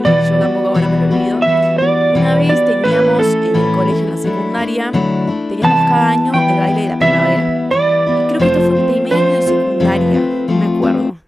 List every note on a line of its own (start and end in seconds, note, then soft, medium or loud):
0.05 0.40 E2 medium
0.05 0.40 B2 medium
0.05 0.41 E3 medium
0.05 0.40 G3 medium
0.05 0.41 B3 medium
0.05 0.40 F#4 medium
0.05 1.49 D5 medium
0.41 0.74 E3 soft
0.41 0.74 G3 soft
0.41 0.74 B3 medium
0.41 0.75 F#4 medium
0.74 1.10 E2 medium
0.74 1.10 B2 medium
0.74 1.10 E3 medium
0.74 1.10 G3 medium
0.74 1.10 B3 medium
0.74 1.09 F#4 medium
1.11 1.44 E3 medium
1.11 1.46 G3 medium
1.11 1.46 B3 medium
1.11 1.45 F#4 medium
1.42 1.80 E3 medium
1.42 1.76 E5 loud
1.47 1.81 G3 medium
1.47 1.80 B3 medium
1.47 1.80 F#4 medium
1.78 2.14 G3 soft
1.78 2.15 B3 soft
1.78 2.15 F#4 soft
1.78 2.48 D5 medium
1.83 2.15 E3 soft
2.15 2.50 E2 medium
2.15 2.49 B2 medium
2.15 2.50 E3 medium
2.15 2.50 G3 medium
2.15 2.50 B3 medium
2.15 2.49 F#4 medium
2.49 2.84 E3 soft
2.49 2.85 G3 soft
2.49 2.84 B3 soft
2.49 2.85 F#4 soft
2.49 2.85 D5 medium
2.84 3.19 A2 medium
2.84 3.19 E3 medium
2.84 3.19 A3 medium
2.84 3.19 C#4 medium
2.84 3.18 E4 medium
2.84 3.20 B4 medium
3.19 3.53 A3 soft
3.19 3.54 C#4 medium
3.19 3.54 E4 medium
3.19 4.54 A4 medium
3.54 3.88 A2 medium
3.54 3.89 E3 medium
3.54 3.89 A3 medium
3.54 3.89 C#4 medium
3.54 3.88 E4 medium
3.89 4.24 A3 soft
3.89 4.24 C#4 soft
3.89 4.24 E4 medium
4.24 4.58 F#3 medium
4.24 4.59 A3 medium
4.24 4.58 D4 medium
4.24 4.57 E4 medium
4.58 4.93 A3 soft
4.58 4.93 D4 soft
4.58 4.93 E4 soft
4.93 5.28 D3 medium
4.93 5.28 F#3 medium
4.93 5.28 A3 medium
4.93 5.27 D4 medium
4.93 5.26 E4 medium
5.27 5.62 A3 soft
5.27 5.63 D4 medium
5.27 5.62 E4 medium
5.62 5.97 C3 medium
5.62 5.97 E3 medium
5.62 5.97 G3 medium
5.62 5.97 B3 medium
5.62 5.95 E4 medium
5.62 6.29 A5 loud
5.97 6.32 G3 soft
5.97 6.32 B3 soft
5.97 6.31 E4 medium
6.33 6.67 E3 medium
6.33 6.67 G3 medium
6.33 6.68 B3 medium
6.33 6.67 E4 medium
6.33 7.04 G5 loud
6.68 7.00 G3 soft
6.68 7.01 B3 soft
6.68 7.02 E4 medium
7.01 7.36 C3 medium
7.01 7.36 E3 medium
7.01 7.36 G3 medium
7.01 7.35 B3 medium
7.01 7.35 E4 medium
7.01 7.71 E5 loud
7.36 7.71 G3 soft
7.36 7.71 B3 medium
7.36 7.71 E4 medium
7.71 8.05 E3 medium
7.71 8.06 G3 medium
7.71 8.06 B3 medium
7.71 8.05 E4 medium
7.71 8.41 D5 loud
8.06 8.40 G3 soft
8.06 8.41 B3 soft
8.06 8.40 E4 soft
8.39 8.74 F2 medium
8.39 8.75 C3 medium
8.39 8.74 F3 medium
8.39 8.75 A3 medium
8.39 8.75 C4 medium
8.39 8.74 F4 medium
8.39 9.10 C5 medium
8.75 9.10 F3 soft
8.75 9.09 A3 soft
8.75 9.10 C4 medium
8.75 9.09 F4 medium
9.11 9.45 F3 medium
9.11 9.45 A3 medium
9.11 9.45 C4 medium
9.11 9.45 F4 medium
9.11 9.98 C5 medium
9.46 9.79 F3 soft
9.46 9.79 A3 medium
9.46 9.80 C4 medium
9.46 9.79 F4 medium
9.80 10.14 F2 medium
9.80 10.14 C3 medium
9.80 10.14 F3 medium
9.80 10.14 A3 medium
9.80 10.13 C4 medium
9.80 10.13 F4 medium
9.98 10.45 B4 medium
10.14 10.47 F3 soft
10.14 10.47 A3 soft
10.14 10.47 C4 medium
10.14 10.48 F4 medium
10.48 10.82 F3 medium
10.48 10.82 A3 medium
10.48 10.82 C4 medium
10.48 10.81 F4 medium
10.82 11.11 F3 soft
10.82 11.11 A3 medium
10.82 11.11 C4 medium
10.82 11.11 F4 medium